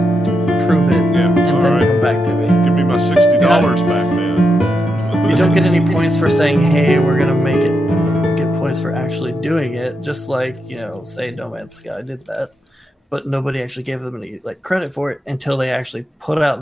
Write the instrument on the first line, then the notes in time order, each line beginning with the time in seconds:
nylon-string guitar
Already playing: A2 F3 D4 A4
0.27 A3
0.47 D4 F4
0.69 F3
0.92 A3 E4
1.14 F3
1.36 D4 F4
1.60 F3
1.81 A2 A4
2.02 F4
2.27 D4
2.48 F3
2.93 F4
3.16 D4 D5
3.39 F3
3.61 A3 C#5
3.87 F4
4.11 D4
4.37 F3
4.60 A2 B4
4.87 E4
5.14 D4
5.40 E3
5.96 E4
6.26 D4 G#4
6.55 E3
6.87 A3 F#4
7.20 E4
7.53 D4 G#4
7.88 A2 E3
7.97 E3
8.06 C#4
8.15 E4
8.24 A4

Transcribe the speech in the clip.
prove it, Yeah, and then right. come back to me. give me my sixty dollars back then. You don't get any points for saying, hey, we're gonna make it. You get points for actually doing it, just like you know, say No Man's Sky did that, but nobody actually gave them any like credit for it until they actually put out